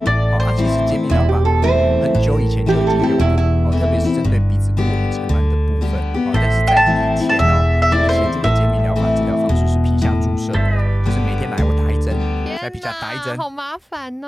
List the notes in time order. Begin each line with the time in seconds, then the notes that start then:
0.06 A1 A2 D5
0.40 C5
0.58 E3 A3 C4 E4
0.90 C4 E4
1.10 E1 E2 E4
1.29 G4
1.45 A4
1.62 E3 A3 C4 E4 C5
2.15 A1 A2
2.34 A#4
2.66 E3 A3 C4 E4 G4
2.87 A4
3.00 C4 E4 G4
3.19 E1 E2 E4
3.38 E4
3.72 E3 A3 C4 E4
4.05 C4 E4
4.25 G1 G2
4.77 D3 G3 B3 G4
5.29 D2 D3
5.81 D3 G3 B3 G4
6.14 B3 G4
6.34 A1 A2 A4 C5 E5
6.67 G5
6.77 A5
6.86 E3 A3 C4 E4
7.19 C4 E4
7.29 A5
7.39 E1 E2 E5
7.82 E5
7.91 E3 A3 C4 E4 D5
8.09 C5
8.24 C4 E4
8.44 A1 A2 E5
8.96 E3 A3 C4 E4
9.49 E1 B2
10.01 A2
10.53 G1 G2 A4 C5 E5
10.75 B4
10.79 G4 D5
11.05 D3 G3 B3 G4
11.57 D2 D3
12.10 D3 G3 B3 G4